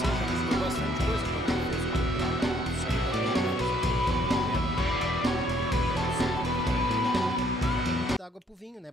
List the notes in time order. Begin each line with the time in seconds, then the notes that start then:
Already playing: B2 F#3 B3
0.04 B1 F#5, kick, ride
0.28 E2, ride
0.51 F#1, snare, ride
0.58 E5
0.75 D2 E5, ride
0.98 E1 E2 B2 E3, kick, ride
1.24 E1, ride
1.46 E1 F#5, snare, ride
1.71 E1, ride
1.94 E1 E5, kick, ride
2.18 E1, snare, ride
2.40 E1 F#5, snare, ride
2.66 E1, ride
2.87 B1 B2 F#3 B3 E5, kick, ride
3.12 A2 D5, ride
3.24 snare
3.35 F#2 C#5, snare, ride
3.59 B1 B4, ride
3.83 B1, kick, ride
4.07 E2, kick, snare, ride
4.30 F#1, snare, ride
4.54 D#2 E5, kick, ride
4.76 E1 E2 B2 E3 D5, kick, crash
5.00 E1, ride
5.24 E1 C#5, snare, ride
5.48 E1, ride
5.72 E1 B4, kick, ride
5.96 E1 A4, snare, ride
6.19 E1, snare, ride
6.42 E1 B4, ride
6.65 B1 B2 F#3 B3 B4, kick, ride
6.90 A2, ride
7.02 snare
7.14 F#2, snare, ride
7.38 B1, ride
7.61 B1 F#5, kick, ride
7.85 E2, ride
8.09 F#1, snare, ride